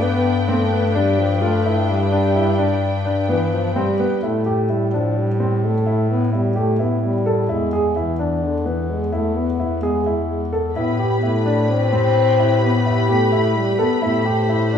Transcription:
Already playing: G2 D4 B4 G5
0.02 B3
0.48 A3 C4
0.72 B3
0.95 G3 D4
1.18 F3
1.42 A3 F4
1.65 E4
1.82 A3
1.90 G3
2.12 D4
2.35 E4
2.58 D4
3.05 D4
3.29 E3 B3
3.53 F3
3.75 G3 C4
4.00 B3
4.23 A2 A3 E4
4.46 G4
4.70 G3 E4
4.94 F3 D4
5.18 G3
5.40 C4
5.64 A3
5.86 E4
6.11 B3
6.33 G3 E4
6.56 A3 G4
6.79 B3 E4
7.03 G3
7.26 A4
7.49 E2 G#3 E4
7.73 G#4
7.96 E3 E4
8.19 D4
8.45 D3
8.65 E3 B3
8.90 G#3
9.12 A3 E4
9.36 B3
9.60 E4
9.82 G#3 G#4
10.06 E4
10.28 G#3
10.53 A4
10.75 A2 B3 E4 G4 B4 B5
10.99 G4
11.22 A3 E4
11.46 D4
11.69 C4
11.93 C4
12.39 E4
12.63 B3
12.86 E4
13.09 A3 G4
13.32 E4
13.57 G3
13.79 B3 A4
14.02 A2 A3 E4 C5
14.25 G4
14.49 E4
14.73 D4

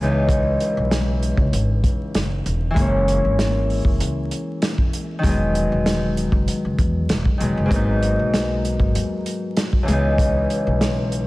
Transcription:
Already playing: C#2 E3
0.00 C#2 G#3 B3 D#4
0.29 kick, closed hi-hat
0.61 closed hi-hat
0.77 B1
0.91 snare, closed hi-hat
1.23 closed hi-hat
1.37 C#2, kick
1.53 G#1, closed hi-hat
1.84 kick, closed hi-hat
2.15 F#1, snare, closed hi-hat
2.46 E1, closed hi-hat
2.71 E3 G#3
2.76 F#1 A#3, kick, closed hi-hat
2.81 C#4
3.08 closed hi-hat
3.25 G#1
3.39 snare, closed hi-hat
3.70 open hi-hat
3.85 F#1, kick
4.00 C#2, closed hi-hat
4.31 closed hi-hat
4.62 snare, closed hi-hat
4.78 kick
4.93 closed hi-hat
5.19 D#3 F#3
5.23 E1 G#3, kick, closed hi-hat
5.28 B3
5.55 closed hi-hat
5.72 E1
5.86 snare, closed hi-hat
6.17 closed hi-hat
6.32 F#1, kick
6.48 closed hi-hat
6.65 F#1
6.78 E2, kick, closed hi-hat
7.09 E1, snare, closed hi-hat
7.25 kick
7.38 E1 D#3 F#3 G#3, closed hi-hat
7.43 B3
7.57 F#1
7.66 G#2 F#3
7.71 G#1 A#3 B3, kick, closed hi-hat
7.76 D#4
8.03 closed hi-hat
8.19 B1
8.34 snare, closed hi-hat
8.65 closed hi-hat
8.80 G#1, kick
8.95 D#2, closed hi-hat
9.26 closed hi-hat
9.57 snare, closed hi-hat
9.73 kick
9.83 C#2 E3
9.88 C#2 G#3 B3, closed hi-hat
9.93 D#4
10.18 kick, closed hi-hat
10.50 closed hi-hat
10.67 B1
10.81 snare, closed hi-hat
11.12 closed hi-hat

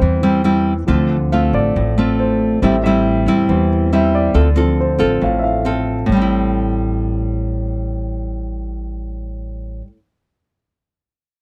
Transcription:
Already playing: G3 C4 E4 G4 C5
0.01 E2 E3
0.23 G3 C4 E4
0.44 G3 C4 E4
0.87 D2 D3 F3 A3 C4 F4
1.32 A3 C4 F4 F5
1.53 A1 D5
1.76 A1 A2
1.98 A3 C4 F4
2.20 C5
2.62 A1 A2 G3 C4 E4 E5
2.84 G3 C4 E4 E5
3.26 E2 G3 C4 E4
3.49 E2 E3 G3 B3 C4
3.93 G3 C4 E4 E5
4.15 D5
4.34 D2 D3 C4 F4 A4
4.56 F3 C4 F4 A4
4.81 C5
4.99 A1 C4 F4 A4
5.21 A1 A2 F5
5.39 E5
5.44 F5
5.65 C4 F4 A4
6.06 A1 A2
6.12 G3
6.17 C4
6.22 E4

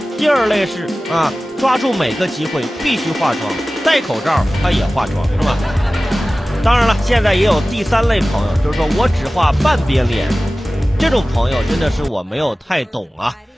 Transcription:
Already playing: A#3 F4 G4 A4 C5 F5, riser
0.00 closed hi-hat
0.10 snare, closed hi-hat
0.18 snare, closed hi-hat
0.28 closed hi-hat
0.35 D4 G4 A#4, closed hi-hat
0.44 snare
0.53 snare, closed hi-hat
0.71 closed hi-hat
0.88 snare, closed hi-hat
0.97 closed hi-hat
1.06 D4 G4 A#4, closed hi-hat
1.15 closed hi-hat
1.23 snare, closed hi-hat
1.32 closed hi-hat
1.40 closed hi-hat
1.49 closed hi-hat
1.58 snare, closed hi-hat
1.67 snare
1.75 D4 G4 A#4, snare, closed hi-hat
1.84 snare
1.93 snare, closed hi-hat
2.02 closed hi-hat
2.10 D4 G4 A#4, snare, closed hi-hat
2.19 snare
2.27 snare, closed hi-hat
2.37 closed hi-hat
2.45 D4 G4 A#4, snare, closed hi-hat
2.63 snare, closed hi-hat
2.73 snare
2.80 D4 G4 A#4, snare, closed hi-hat
2.89 snare, closed hi-hat
2.97 D4 G4 A#4, snare, closed hi-hat
3.06 snare, closed hi-hat
3.15 D4 G4 A#4, snare, closed hi-hat
3.23 snare, closed hi-hat
3.32 D4 G4 A#4, snare, closed hi-hat
3.41 snare
3.50 D4 G4 A#4, snare, closed hi-hat
3.59 snare
3.67 D4 G4 A#4, snare, closed hi-hat
3.76 snare, closed hi-hat
3.85 D4 G4 A#4, snare, closed hi-hat
3.93 snare, closed hi-hat
4.02 snare
4.14 snare
4.26 snare
4.37 G1 A#3 G4 D5, kick, closed hi-hat, crash, impact
4.46 snare
4.54 D4 G4 A#4, closed hi-hat
4.63 snare, closed hi-hat
4.72 snare, closed hi-hat
4.81 closed hi-hat
4.89 closed hi-hat
4.98 snare
5.06 G1, closed hi-hat
5.16 closed hi-hat
5.24 kick, closed hi-hat
5.41 snare, closed hi-hat
5.51 snare
5.59 F1, closed hi-hat
5.67 snare
5.77 kick, closed hi-hat
5.86 closed hi-hat
5.94 D4 G4 A#4, closed hi-hat
6.03 snare, closed hi-hat
6.11 snare, closed hi-hat
6.29 kick, closed hi-hat
6.38 closed hi-hat
6.46 G1, closed hi-hat
6.55 closed hi-hat
6.64 kick, closed hi-hat
6.72 snare, closed hi-hat
6.81 snare, closed hi-hat
6.90 snare
6.99 G1, closed hi-hat
7.07 closed hi-hat
7.16 G1, kick, closed hi-hat
7.25 snare
7.33 D4 G4 A#4, closed hi-hat
7.42 snare, closed hi-hat
7.51 snare, closed hi-hat
7.60 closed hi-hat
7.68 closed hi-hat
7.77 snare
7.85 G1, closed hi-hat
7.95 closed hi-hat
8.03 kick, closed hi-hat
8.21 snare, closed hi-hat
8.29 snare
8.38 F1, closed hi-hat
8.47 snare
8.56 kick, closed hi-hat
8.64 closed hi-hat
8.73 D4 G4 A#4, closed hi-hat
8.81 snare, closed hi-hat
8.90 snare, closed hi-hat
8.99 E1
9.08 kick, closed hi-hat
9.17 closed hi-hat
9.25 snare, closed hi-hat
9.34 closed hi-hat
9.43 D2, kick, closed hi-hat
9.52 snare
9.60 snare, closed hi-hat
9.78 closed hi-hat
9.86 closed hi-hat
9.95 G1 A4, kick, closed hi-hat
10.04 snare
10.12 D4 G4 A#4, closed hi-hat
10.21 snare, closed hi-hat
10.30 snare, closed hi-hat
10.39 closed hi-hat
10.48 closed hi-hat
10.56 snare
10.65 G1, closed hi-hat
10.74 closed hi-hat
10.82 kick, closed hi-hat
11.00 snare, closed hi-hat
11.09 snare
11.17 F1, closed hi-hat
11.27 snare
11.34 kick, closed hi-hat
11.43 closed hi-hat
11.52 D4 G4 A#4, closed hi-hat
11.61 snare, closed hi-hat
11.69 snare, closed hi-hat
11.86 kick, closed hi-hat
11.96 closed hi-hat
12.04 G1, closed hi-hat

